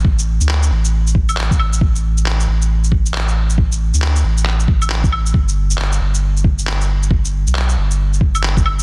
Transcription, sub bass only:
X:1
M:4/4
L:1/16
Q:"Swing 16ths" 1/4=136
K:G
V:1 name="Sub bass" clef=bass
A,,,3 D,,3 A,,,8- A,,,2 | A,,,6 A,,,8- A,,,2- | A,,,3 D,,3 A,,,8- A,,,2 | G,,,6 G,,,8- G,,,2- |
G,,,3 B,,,3 G,,,8- G,,,2 |]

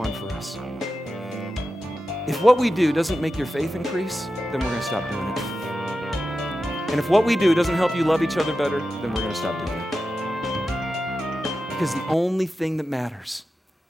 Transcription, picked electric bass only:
X:1
M:6/8
L:1/16
Q:3/8=79
K:Cmix
V:1 name="Picked electric bass" clef=bass
C,, z B,,, z C,,2 z2 G,,4 | G,,, z F,,, z G,,,2 z2 G,,,4 | F,,, z E,,, z F,,,2 z2 =B,,,4 | C,,2 z C,,3 C,, z G,,3 G,, |
D,,3 C,,2 z F,,4 A,,,2 | C,,2 z C,,3 C,, z G,,3 C,, | F,,3 E,,2 z A,,4 C,,2 | C,,2 z C,,3 C,, z G,,3 C,, |]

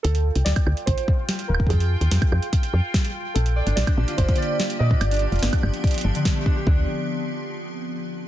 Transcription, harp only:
X:1
M:4/4
L:1/16
Q:1/4=145
K:Dm
V:1 name="Harp"
z16 | z16 | z2 d D z D D F D z4 z d D | z D D F D z4 z A D, z A, D G |
D2 z12 z2 |]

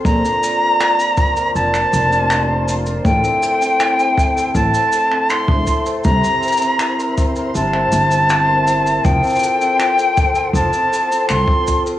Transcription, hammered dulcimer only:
X:1
M:4/4
L:1/16
Q:1/4=80
K:F
V:1 name="Hammered dulcimer"
B,, D B D F B F B B,, D B D F B F B | A,, C A C E A E A A,, C A C E A E A | C, C B C E B E B C, C B C E B E B | F, C A C F A F A F, C A C F A F A |]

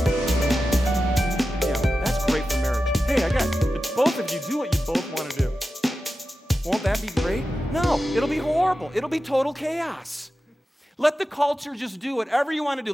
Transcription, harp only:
X:1
M:4/4
L:1/16
Q:"Swing 16ths" 1/4=135
K:Em
V:1 name="Harp"
d2 z d2 z2 f2 z g2 z4 | g2 z4 d2 z d z d z ^c2 z | z16 | z16 |
z16 | z16 |]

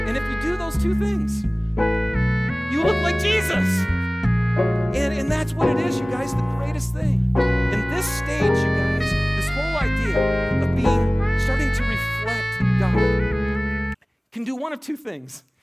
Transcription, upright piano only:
X:1
M:4/4
L:1/8
Q:"Swing 16ths" 1/4=86
K:Gb
V:1 name="Upright piano"
[=A,_Fc_a]2 z3 [=A,Fc_a]2 z | [A,FGd]3 z2 [A,FGd]2 z | [B,,DGc]3 z2 [B,,DGc]2 z | [A,E=GAB]3 z2 [A,EG=c]2 [=A,_F_c_a]- |
[=A,_Fc_a]2 z3 [=A,F_A=Ac]2 z |]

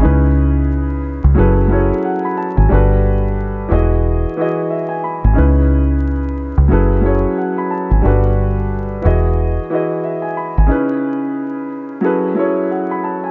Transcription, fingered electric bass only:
X:1
M:4/4
L:1/16
Q:"Swing 16ths" 1/4=90
K:C#m
V:1 name="Fingered electric bass" clef=bass
C,,6- C,, C,, F,,,4 z3 G,,, | =G,,,6 E,,,4 z4 z ^G,,, | C,,6- C,, C,, F,,,4 z3 G,,, | =G,,,6 E,,,4 z4 z ^G,,, |
z16 |]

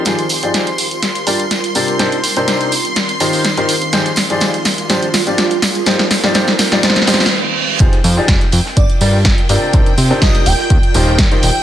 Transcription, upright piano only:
X:1
M:4/4
L:1/16
Q:"Swing 16ths" 1/4=124
K:Eb
V:1 name="Upright piano"
[F,EFGAc] z2 [F,EFGAd]2 z4 z [G,DFGBd] z3 [C,DFGBd]2 | [C,DEGBc] z2 [C,DEGBc]3 z4 [E,EFGBc]2 z [E,EFGBc] z2 | [F,EFGAc] z2 [F,EFGAd]2 z3 [F,DFGc] z2 [F,DFGd]2 z3 | [F,EFGc] z2 [F,EFGd] [F,EFGc] z2 [F,EFGd] [F,EFGc] z [F,EFGc] z4 z |
[F,EFGAc] z2 [F,EFGAd]2 z4 z [G,DFGBd] z3 [C,DFGBd]2 | [C,DEGBc] z2 [C,DEGBc]3 z4 [E,EFGBc]2 z [E,EFGBc] z2 |]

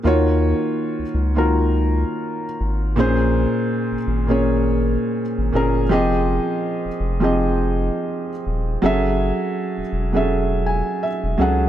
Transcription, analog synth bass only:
X:1
M:4/4
L:1/16
Q:"Swing 16ths" 1/4=82
K:Ebdor
V:1 name="Analog synth bass" clef=bass
E,,3 z2 D,, D,,4- D,, z3 A,,,2 | B,,,3 z2 A,,, A,,,4- A,,, z2 A,,, =G,,,2 | F,,,3 z2 F,,, F,,,4- F,,, z3 E,,,2 | G,,,3 z2 _F,,, F,,,4- F,,, z2 F,,, D,,2 |]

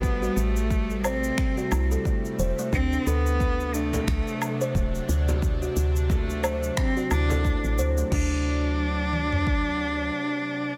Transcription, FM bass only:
X:1
M:4/4
L:1/16
Q:"Swing 16ths" 1/4=89
K:Dmix
V:1 name="FM bass" clef=bass
A,,,2 A,,,6 z2 C,, z3 E,,, z | D,, z D,,6 C,, z3 D,,, z D,,2- | D,,2 D,,6 z2 D,,3 A,,, D,, z | D,,12 z4 |]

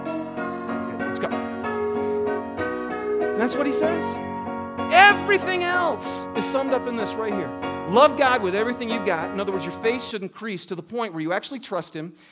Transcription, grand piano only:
X:1
M:4/4
L:1/8
Q:1/4=95
K:F#
V:1 name="Grand piano"
[A,CFAc] [A,CFAd] [A,CFAd] [A,CFAc] [A,CFAd] [A,CFAc] [A,CFAc] [A,CFAd] | [B,DFBd] [B,DFBf] [B,DFBd] [B,DFBc] [A,CFAc] [A,CFAc] [A,CFAc] [A,CFAc] | [CFAc] [CFAd] [CFAd] [CFAc] [CFAc] [CFAd] [CFAd] [CFAd] | [CFAc] [CFAd] [CFAd] [CFAd] [CFAd] [CFAd] [CFAd] [CFAd] |]
V:2 name="Grand piano" clef=bass
[F,,,F,,]6- [F,,,F,,] z | [B,,,B,,]4 [F,,,F,,]4 | [F,,,F,,]8 | [F,,,F,,]8 |]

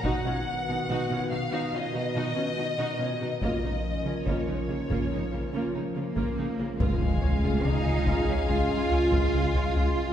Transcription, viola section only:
X:1
M:4/4
L:1/16
Q:1/4=71
K:Dbmix
V:1 name="Viola section"
[^D^F] [_D=F] z [=B,^D] [D^F] [_D=F] [^D^F] [DF] [_D=F] [^D^F] [DF] [_D=F] [^D^F] [DF] [_D=F] [^D^F] | [B,F] [A,E] z [F,D] [B,F] [A,E] [B,F] [B,F] [A,E] [B,F] [B,F] [A,E] [B,F] [B,F] [A,E] [B,F] | F z d F A z F A F A d F A d F z |]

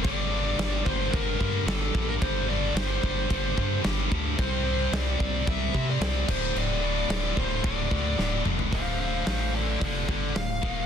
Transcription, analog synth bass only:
X:1
M:4/4
L:1/8
Q:1/4=111
K:Dm
V:1 name="Analog synth bass" clef=bass
G,,,2 G,,, G,,, G,,, G,, G,,, B,,, | G,,,2 G,,, G,,, G,,, G,, G,,, D,, | C,,2 C,, C,, C,, C, C,, D,,, | D,,,2 D,,, D,,, D,,, D,, D,,, F,,, |
D,,,2 A,,,2 F,,, G,,, D,,, _E,,, |]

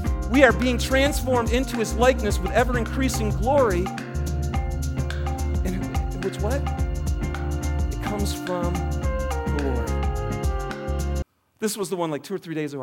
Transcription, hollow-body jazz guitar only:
X:1
M:4/4
L:1/16
Q:"Swing 16ths" 1/4=107
K:Cdor
V:1 name="Hollow-body jazz guitar"
[B,DEGc] z2 [B,DEGc]3 [B,DEGc] z2 [B,DEGc] z2 [B,DEGc]4 | [B,DEGc] z2 [B,DEGc]3 [B,DEGc] z2 [B,DEGc] z2 [A,CDFc]4 | [A,CDFc] z2 [A,CDFc]3 [A,CDFc] z2 [A,CDFc] z2 [A,CDFc]4 | [A,CDFc] z2 [A,CDFc]3 [A,CDFc] z2 [A,CDFc] z3 [A,CDFf] [A,CDFc]2 |
[_A,_DEFc] z2 [A,DEFc]3 [A,DEFc] z2 [A,DEFc] z2 [A,DEFc]4 |]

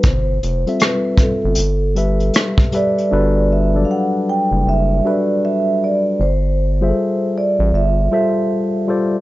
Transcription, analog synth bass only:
X:1
M:4/4
L:1/16
Q:"Swing 16ths" 1/4=78
K:G
V:1 name="Analog synth bass" clef=bass
G,,,2 =F,,, z4 G,,, G,,,4 z4 | G,,,4 z3 F,,, F,,,2 z6 | G,,,4 z3 A,,, G,,,2 z6 |]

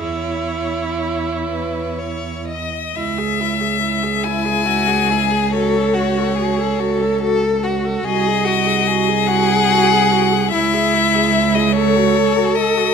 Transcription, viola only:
X:1
M:6/8
L:1/16
Q:3/8=48
K:C#m
V:1 name="Viola"
E8- E2 z2 | E G E G E G E G E G E G | F A F A F A F A F A F A | F G F G F G F G F G F G |
E G E G E G A F A F A F |]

